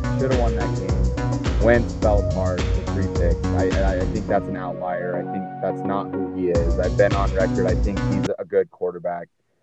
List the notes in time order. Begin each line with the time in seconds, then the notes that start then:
Already playing: D3 B3 C#4 D4 B4 C#5
0.04 B2 C#5, open hi-hat, shaker
0.19 shaker
0.32 B1 A#4, kick, snare, clap, closed hi-hat, shaker
0.47 shaker
0.60 B2 C#4 D4 F4 B4, open hi-hat, shaker
0.75 shaker
0.89 B1, kick, closed hi-hat, shaker
1.04 shaker
1.17 B2 C#4 D4 B4, open hi-hat, shaker
1.32 C#4 D4 B4, shaker
1.46 B1, kick, snare, clap, closed hi-hat, shaker
1.60 C#4 D4 B4, shaker
1.74 F1, open hi-hat, shaker
1.89 shaker
2.02 F#1 C#3 F#3 A#3 C#4 F#4 A#4 D#5, kick, closed hi-hat, shaker
2.17 shaker
2.31 F#2 C#5, open hi-hat, shaker
2.45 shaker
2.59 F#1 A#4, kick, snare, clap, closed hi-hat, shaker
2.74 shaker
2.87 F#2 C#4 F#4 A#4, open hi-hat, shaker
3.02 shaker
3.15 F#1, kick, closed hi-hat, shaker
3.30 shaker
3.44 F#2 C#4 F#4 A#4, open hi-hat, shaker
3.58 C#4 F#4 A#4, shaker
3.72 F#1, kick, snare, clap, closed hi-hat, shaker
3.87 C#4 F#4 A#4, shaker
4.00 F1, open hi-hat, shaker
4.15 shaker
4.28 C#4 F#4 A#4 D#5
4.58 C#5
5.00 F5
5.13 C#4 F#4 A#4 F#5
5.70 C#4 F#4 A#4
5.85 C#4 F#4 A#4
6.13 C#4 F#4 A#4
6.54 B1 D3 B3 C#4 D4 B4 C#5 D5, kick, closed hi-hat, shaker
6.70 shaker
6.83 B2 C#5, open hi-hat, shaker
6.98 shaker
7.11 B1 B4, kick, snare, clap, closed hi-hat, shaker
7.26 shaker
7.40 B2 C#4 D4 B4, open hi-hat, shaker
7.55 shaker
7.68 B1, kick, closed hi-hat, shaker
7.83 shaker
7.96 B2 C#4 D4 B4, open hi-hat, shaker
8.11 C#4 D4 B4, shaker